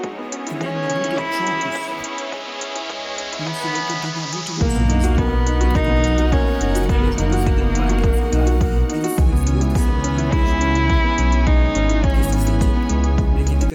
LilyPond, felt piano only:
\new Staff \with { instrumentName = "Felt piano" } { \time 4/4 \key b \major \tempo 4 = 105 gis16 b16 cis'16 e'16 gis16 b16 cis'16 e'16 gis16 b16 cis'16 e'16 gis16 b16 cis'16 e'16 | gis16 b16 cis'16 e'16 gis16 b16 cis'16 e'16 gis16 b16 e'16 gis16 e'16 e'16 gis'16 gis'16 | ais16 b16 dis'16 fis'16 ais16 b16 dis'16 fis'16 ais16 b16 dis'16 fis'16 ais16 b16 dis'16 fis'16 | ais16 b16 dis'16 fis'16 ais16 b16 dis'16 fis'16 ais16 b16 dis'16 fis'16 ais16 b16 dis'16 fis'16 |
gis16 b16 cis'16 e'16 gis16 b16 cis'16 e'16 gis16 b16 cis'16 e'16 gis16 b16 cis'16 e'16 | gis16 b16 cis'16 e'16 gis16 b16 cis'16 e'16 gis16 b16 gis16 gis'16 gis16 cis'16 gis16 cis'16 | }